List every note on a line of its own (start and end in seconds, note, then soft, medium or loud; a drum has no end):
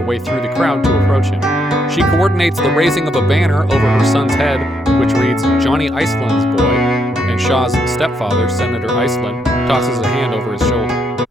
0.00 0.17 F#2 medium
0.00 0.84 B3 medium
0.00 1.48 F#4 medium
0.25 0.75 B2 medium
0.25 2.61 D#4 medium
0.55 3.06 C#4 medium
0.83 1.32 G2 medium
0.83 1.70 B3 medium
0.83 frame drum medium
1.40 1.90 D3 medium
1.40 2.00 G4 medium
1.71 2.57 B3 medium
1.71 frame drum soft
1.98 2.48 G2 medium
1.98 2.92 G4 medium
1.98 frame drum medium
2.56 2.81 D3 medium
2.56 3.13 B3 medium
2.86 3.70 F#4 medium
2.86 frame drum soft
3.13 3.62 G2 medium
3.13 5.83 B3 medium
3.43 frame drum soft
3.71 4.20 A2 loud
3.71 5.82 F#4 medium
3.71 frame drum medium
3.99 4.85 C#4 medium
4.29 4.78 E2 medium
4.29 5.14 A4 medium
4.86 5.35 A2 medium
4.86 5.43 C#4 medium
4.86 frame drum soft
5.15 6.00 A4 medium
5.43 5.68 E2 medium
5.43 6.29 C#4 medium
5.73 frame drum soft
6.01 6.50 A2 medium
6.01 7.73 A4 medium
6.29 8.80 C#4 medium
6.29 frame drum soft
6.58 7.07 B2 loud
6.58 7.44 B3 medium
6.58 frame drum medium
7.16 7.65 F#2 medium
7.16 8.58 F#4 medium
7.44 8.30 B3 medium
7.44 frame drum soft
7.73 8.22 B2 medium
7.73 9.64 A4 medium
7.73 frame drum medium
8.30 8.55 F#2 medium
8.30 8.88 B3 medium
8.59 10.70 F#4 medium
8.59 frame drum soft
8.88 9.38 B2 medium
8.88 9.74 B3 medium
9.17 frame drum soft
9.45 9.94 B2 loud
9.45 11.26 E4 medium
9.45 frame drum medium
9.74 10.60 B3 medium
10.03 10.52 B2 medium
10.03 10.89 G#4 medium
10.60 11.10 B2 medium
10.60 11.18 B3 medium
10.60 frame drum medium
10.89 11.26 G#4 medium
10.89 frame drum soft
11.18 11.26 B2 medium
11.18 11.26 B3 medium
11.18 frame drum soft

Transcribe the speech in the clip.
way through the crowd to approach him. She coordinates the raising of a banner over her son's head, which reads Johnny Iselin's boy, and Shaw's stepfather, Senator Iselin, tosses a hand over his shoulder.